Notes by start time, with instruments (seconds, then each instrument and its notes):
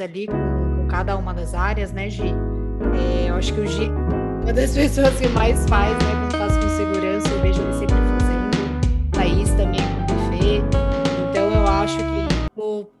0.28 upright bass C#2, grand piano G#3 B3 D#4
0.33 grand piano E4 F#4
0.94 upright bass G#1
1.57 upright bass B1
1.89 upright bass A#1
2.19 upright bass G#1, grand piano G#3 B3 D#4 E4 F#4
2.80 upright bass G#1, grand piano G#3 A#3 B3
2.85 grand piano D4 F4
2.93 grand piano F#4
3.47 upright bass D2, grand piano D4 G#4
3.65 grand piano E4 A#4
3.78 grand piano D4 G#4
3.96 grand piano B3 F#4
4.07 upright bass G#1, grand piano E3 G#3 C4
4.12 grand piano D#4 F#4
4.42 upright bass A#1
4.74 upright bass G#1
5.05 snare
5.24 snare
5.35 upright bass C#2, grand piano E3 G#3 B3 D#4 F#4, kick, closed hi-hat
5.67 tenor saxophone B3, kick, closed hi-hat
5.87 snare
6.00 upright bass D#2, snare, closed hi-hat
6.30 tenor saxophone D#4, closed hi-hat
6.50 kick
6.61 upright bass E2, closed hi-hat
6.94 closed hi-hat
7.25 upright bass A1, tenor saxophone C#4, snare, closed hi-hat
7.43 kick
7.55 grand piano E3 G#3 B3 D#4 G#4, closed hi-hat
7.88 upright bass G#1, grand piano F#3 G#3 B3 D4 A#4, tenor saxophone B3, kick, closed hi-hat
8.20 kick, closed hi-hat
8.39 muted upright bass stroke
8.52 upright bass D2, snare, closed hi-hat
8.83 kick, closed hi-hat
9.13 upright bass G1, grand piano F3 G3 A3 B3 D4, closed hi-hat
9.34 kick
9.46 grand piano D5, kick, closed hi-hat
9.64 grand piano F5
9.78 upright bass G1, grand piano G5, snare, closed hi-hat
9.99 grand piano G5
10.08 grand piano F3 G3 A3 B3 E4, closed hi-hat
10.20 grand piano A5
10.40 upright bass F#1, grand piano E3 G#3 A3 B3 C4, kick, closed hi-hat
10.49 grand piano C#4
10.72 tenor saxophone C#4, kick, closed hi-hat
10.92 muted upright bass stroke, snare
11.04 upright bass A1, snare, closed hi-hat
11.35 tenor saxophone E4, closed hi-hat
11.55 kick
11.66 upright bass C#2, closed hi-hat
11.99 closed hi-hat
12.26 tenor saxophone D4, snare
12.31 upright bass A#1, tenor saxophone D#4, closed hi-hat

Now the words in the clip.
ali com, com cada uma das áreas, né, Gi? É, eu acho que o Gi uma das pessoas que mais faz, né? Quando faço com segurança, eu vejo ele sempre fazendo. Thaís também com buffet. Então, eu acho que isso